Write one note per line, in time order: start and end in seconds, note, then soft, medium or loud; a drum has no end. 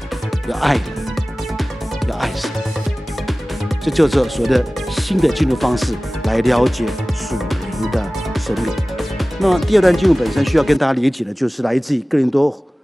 0.01 0.07 A1 medium
0.01 0.05 E3 medium
0.01 0.08 C#5 medium
0.01 closed hi-hat soft
0.12 0.18 A1 loud
0.12 0.16 B3 medium
0.12 cross-stick medium
0.12 snare medium
0.12 open hi-hat loud
0.22 0.28 A2 medium
0.22 0.27 E3 medium
0.22 0.25 A4 medium
0.22 closed hi-hat soft
0.33 0.37 E3 medium
0.33 0.37 A4 loud
0.33 kick loud
0.33 cross-stick soft
0.33 closed hi-hat loud
0.43 0.49 A1 medium
0.43 0.48 B3 loud
0.43 closed hi-hat soft
0.54 0.60 A1 loud
0.54 0.58 E3 medium
0.54 open hi-hat loud
0.64 0.71 A1 medium
0.64 0.69 E3 medium
0.64 cross-stick medium
0.64 closed hi-hat soft
0.75 0.79 E3 medium
0.75 0.82 A5 medium
0.75 kick loud
0.75 snare loud
0.75 closed hi-hat loud
0.86 0.92 E1 medium
0.86 0.90 A3 loud
0.86 0.88 A4 medium
0.86 cross-stick soft
0.86 closed hi-hat soft
0.96 1.02 E1 loud
0.96 1.01 E3 medium
0.96 open hi-hat loud
1.07 1.13 E1 medium
1.07 1.11 E3 medium
1.07 1.11 B5 medium
1.07 closed hi-hat soft
1.17 1.22 A3 loud
1.17 1.22 A4 loud
1.17 kick loud
1.17 cross-stick medium
1.17 closed hi-hat medium
1.28 1.34 A1 medium
1.28 1.32 A2 medium
1.28 closed hi-hat soft
1.38 1.45 A1 loud
1.38 1.43 A2 medium
1.38 1.43 A4 loud
1.38 cross-stick soft
1.38 open hi-hat loud
1.49 1.55 A1 medium
1.49 1.53 A3 loud
1.49 closed hi-hat soft
1.60 1.64 A2 medium
1.60 1.66 A5 medium
1.60 kick loud
1.60 snare loud
1.60 closed hi-hat loud
1.70 1.76 A1 medium
1.70 1.74 A2 medium
1.70 1.77 C#5 medium
1.70 cross-stick medium
1.70 closed hi-hat soft
1.81 1.87 A1 loud
1.81 1.85 A3 medium
1.81 open hi-hat loud
1.91 1.97 A1 medium
1.91 1.96 A2 medium
1.91 1.96 B4 loud
1.91 cross-stick soft
1.91 closed hi-hat soft
2.02 2.06 A2 medium
2.02 2.06 A4 medium
2.02 kick loud
2.02 closed hi-hat loud
2.02 reverse cymbal medium
2.12 2.18 A1 medium
2.12 2.17 G#3 loud
2.12 closed hi-hat soft
2.23 2.29 A1 loud
2.23 2.27 A2 medium
2.23 2.28 E5 medium
2.23 cross-stick medium
2.23 snare medium
2.23 open hi-hat loud
2.33 2.40 A1 medium
2.33 2.38 A2 medium
2.33 closed hi-hat soft
2.44 2.48 A2 medium
2.44 2.47 A4 loud
2.44 cross-stick soft
2.44 snare loud
2.44 closed hi-hat loud
2.55 2.61 A2 medium
2.55 2.59 F#3 loud
2.55 2.59 A5 loud
2.55 closed hi-hat soft
2.65 2.70 A2 medium
2.65 2.71 A2 loud
2.65 open hi-hat loud
2.76 2.82 A2 medium
2.76 2.80 A2 medium
2.76 2.80 A4 medium
2.76 cross-stick medium
2.76 closed hi-hat soft
2.86 10.77 G#3 medium
2.86 2.91 G#3 loud
2.86 10.77 D#4 medium
2.86 2.91 G#4 loud
2.86 kick loud
2.86 cross-stick soft
2.86 closed hi-hat loud
2.97 3.03 G#1 medium
2.97 3.01 G#2 medium
2.97 closed hi-hat soft
3.07 3.13 G#1 medium
3.07 3.12 G#2 medium
3.07 3.12 G#4 medium
3.07 open hi-hat loud
3.18 3.24 G#1 loud
3.18 3.22 G#3 medium
3.18 3.23 G#5 medium
3.18 cross-stick medium
3.18 closed hi-hat soft
3.29 3.33 G#2 medium
3.29 3.35 G#5 medium
3.29 kick loud
3.29 snare loud
3.29 closed hi-hat loud
3.39 3.45 G#1 medium
3.39 3.43 G#2 medium
3.39 3.46 B4 medium
3.39 cross-stick soft
3.39 closed hi-hat soft
3.50 3.56 G#1 loud
3.50 3.54 G#3 medium
3.50 snare medium
3.50 open hi-hat loud
3.60 3.66 G#2 medium
3.60 3.65 G#2 medium
3.60 3.63 G#4 medium
3.60 closed hi-hat soft
3.71 3.75 G#2 medium
3.71 3.75 G#4 loud
3.71 kick loud
3.71 cross-stick medium
3.71 closed hi-hat medium
3.81 3.87 G#1 medium
3.81 3.86 G#3 loud
3.81 closed hi-hat soft
3.92 3.98 G#1 loud
3.92 3.96 G#2 medium
3.92 cross-stick soft
3.92 open hi-hat loud
4.02 4.09 G#1 medium
4.02 4.07 G#2 medium
4.02 closed hi-hat soft
4.13 4.17 G#2 medium
4.13 4.20 G#5 medium
4.13 kick loud
4.13 snare loud
4.13 closed hi-hat loud
4.24 4.30 F#1 medium
4.24 4.28 F#3 loud
4.24 4.26 G#4 medium
4.24 cross-stick medium
4.24 closed hi-hat soft
4.34 4.40 F#1 loud
4.34 4.39 G#2 medium
4.34 open hi-hat loud
4.45 4.51 F#1 medium
4.45 4.49 G#2 medium
4.45 4.49 A5 medium
4.45 cross-stick soft
4.45 closed hi-hat soft
4.55 4.60 B3 loud
4.55 4.60 G#4 loud
4.55 kick loud
4.55 closed hi-hat medium
4.66 4.72 G#1 medium
4.66 4.70 D#3 medium
4.66 closed hi-hat soft
4.76 4.83 G#1 loud
4.76 4.81 D#3 medium
4.76 4.81 G#4 loud
4.76 cross-stick medium
4.76 open hi-hat loud
4.87 4.93 G#1 loud
4.87 4.91 B3 loud
4.87 closed hi-hat soft
4.98 5.02 D#3 medium
4.98 5.04 G#5 medium
4.98 kick loud
4.98 cross-stick soft
4.98 snare loud
4.98 closed hi-hat medium
5.08 5.14 G#1 medium
5.08 5.12 D#3 medium
5.08 5.15 B4 medium
5.08 closed hi-hat soft
5.19 5.25 G#1 loud
5.19 5.23 B3 medium
5.19 open hi-hat loud
5.29 5.35 G#1 medium
5.29 5.34 D#3 medium
5.29 5.34 A4 loud
5.29 cross-stick medium
5.29 closed hi-hat soft
5.40 5.44 D#3 medium
5.40 5.44 G#4 medium
5.40 kick loud
5.40 closed hi-hat loud
5.50 5.56 G#1 medium
5.50 5.55 B3 loud
5.50 cross-stick soft
5.50 closed hi-hat soft
5.61 5.67 G#1 loud
5.61 5.65 D#3 medium
5.61 5.66 G#4 medium
5.61 snare medium
5.61 open hi-hat loud
5.72 5.78 G#1 medium
5.72 5.76 D#3 medium
5.72 closed hi-hat soft
5.82 5.86 D#3 medium
5.82 5.85 G#4 medium
5.82 kick loud
5.82 cross-stick medium
5.82 snare loud
5.82 closed hi-hat medium
5.93 5.99 G#1 medium
5.93 5.97 G#3 loud
5.93 5.97 G#4 medium
5.93 closed hi-hat soft
6.03 6.09 G#1 loud
6.03 6.08 D#3 medium
6.03 cross-stick soft
6.03 open hi-hat loud
6.14 6.20 A1 medium
6.14 6.18 D#3 medium
6.14 6.18 A5 medium
6.14 closed hi-hat soft
6.24 6.29 A3 loud
6.24 6.29 A4 loud
6.24 kick loud
6.24 closed hi-hat medium
6.35 6.41 A1 medium
6.35 6.39 A2 medium
6.35 cross-stick medium
6.35 closed hi-hat soft
6.45 6.52 A1 loud
6.45 6.50 A2 medium
6.45 6.50 A4 medium
6.45 open hi-hat loud
6.56 6.62 A1 loud
6.56 6.60 A3 loud
6.56 6.61 A5 medium
6.56 cross-stick soft
6.56 closed hi-hat soft
6.67 6.71 A2 medium
6.67 6.73 A5 medium
6.67 kick loud
6.67 snare loud
6.67 closed hi-hat medium
6.77 6.83 A1 medium
6.77 6.82 A2 medium
6.77 6.84 C#5 medium
6.77 closed hi-hat soft
6.88 6.94 A1 loud
6.88 6.92 A3 loud
6.88 cross-stick medium
6.88 snare medium
6.88 open hi-hat loud
6.98 7.03 A2 medium
6.98 7.04 A2 loud
6.98 7.01 A4 medium
6.98 closed hi-hat soft
7.09 7.13 A2 medium
7.09 7.13 A4 loud
7.09 kick loud
7.09 cross-stick soft
7.09 closed hi-hat medium
7.19 7.25 A1 medium
7.19 7.24 A3 loud
7.19 closed hi-hat soft
7.30 7.36 A1 loud
7.30 7.34 A2 medium
7.30 open hi-hat loud
7.41 7.47 A1 medium
7.41 7.45 A2 medium
7.41 cross-stick medium
7.41 closed hi-hat soft
7.51 7.58 A5 medium
7.51 kick loud
7.51 snare loud
7.51 closed hi-hat medium
7.62 7.68 E1 medium
7.62 7.66 G#3 loud
7.62 7.64 A4 medium
7.62 cross-stick soft
7.62 closed hi-hat soft
7.72 7.78 E1 loud
7.72 7.77 A2 medium
7.72 open hi-hat loud
7.83 7.89 E1 medium
7.83 7.87 A2 medium
7.83 7.87 B5 medium
7.93 7.98 A3 loud
7.93 7.98 A4 loud
7.93 kick loud
7.93 cross-stick medium
7.93 closed hi-hat medium
8.04 8.10 A1 medium
8.04 8.08 A2 medium
8.04 closed hi-hat soft
8.14 8.21 A1 loud
8.14 8.19 A2 medium
8.14 8.19 A4 loud
8.14 cross-stick soft
8.14 open hi-hat loud
8.25 8.31 A1 loud
8.25 8.29 A3 loud
8.25 closed hi-hat soft
8.36 8.40 A2 medium
8.36 8.42 A5 medium
8.36 kick loud
8.36 snare loud
8.36 closed hi-hat medium
8.46 8.52 A1 medium
8.46 8.51 A2 medium
8.46 8.53 C#5 medium
8.46 cross-stick medium
8.46 closed hi-hat soft
8.57 8.63 A1 loud
8.57 8.61 A3 loud
8.57 snare medium
8.57 open hi-hat loud
8.67 8.73 A1 loud
8.67 8.72 A2 medium
8.67 8.72 B4 loud
8.67 cross-stick soft
8.67 closed hi-hat soft
8.78 8.82 A2 medium
8.78 8.82 A4 medium
8.78 kick loud
8.78 closed hi-hat medium
8.88 8.94 A1 medium
8.88 8.93 F#3 medium
8.88 closed hi-hat soft
8.99 9.05 A1 loud
8.99 9.03 A2 medium
8.99 9.04 A4 loud
8.99 cross-stick medium
8.99 snare medium
8.99 open hi-hat loud
9.10 9.16 A1 medium
9.10 9.14 A2 medium
9.10 closed hi-hat soft
9.20 9.24 A2 medium
9.20 9.23 E5 medium
9.20 kick loud
9.20 cross-stick soft
9.20 snare loud
9.20 closed hi-hat medium
9.31 9.37 A1 medium
9.31 9.35 E3 loud
9.31 9.35 B4 medium
9.31 closed hi-hat soft
9.41 9.47 A1 loud
9.41 9.46 A2 medium
9.41 open hi-hat loud
9.52 9.58 A1 medium
9.52 9.56 A2 medium
9.52 9.55 C#5 loud
9.52 cross-stick medium
9.52 closed hi-hat soft
9.62 9.67 G#3 loud
9.62 9.67 G#4 loud
9.62 kick loud
9.62 cross-stick soft
9.62 closed hi-hat medium
9.62 ride medium
9.73 9.79 G#1 medium
9.73 9.77 G#2 medium
9.73 closed hi-hat soft
9.83 9.90 G#1 loud
9.83 9.88 G#2 medium
9.83 9.88 G#4 medium
9.83 open hi-hat loud
9.94 10.00 G#1 loud
9.94 9.98 G#3 loud
9.94 9.99 G#5 medium
9.94 cross-stick medium
10.05 10.12 G#5 medium
10.05 kick loud
10.05 snare loud
10.05 closed hi-hat medium
10.05 ride medium
10.15 10.21 G#1 medium
10.15 10.20 G#2 medium
10.15 10.22 B4 medium
10.15 cross-stick soft
10.15 closed hi-hat soft
10.26 10.32 G#1 loud
10.26 10.30 G#3 medium
10.26 snare medium
10.26 open hi-hat loud
10.36 10.42 G#2 medium
10.36 10.41 G#2 medium
10.36 10.39 G#4 medium
10.36 closed hi-hat soft
10.47 10.51 G#2 medium
10.47 10.51 G#4 loud
10.47 kick loud
10.47 cross-stick medium
10.47 closed hi-hat medium
10.47 ride medium
10.57 10.63 G#1 medium
10.57 10.62 G#3 loud
10.57 closed hi-hat soft
10.68 10.74 G#1 loud
10.68 10.72 G#2 medium
10.68 cross-stick soft
10.68 open hi-hat loud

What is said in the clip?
要爱人。要爱神，OK，这就是所谓的新的进入方式来了解属灵的生命。那么第二段经文本身需要跟大家理解的，就是来自于哥林多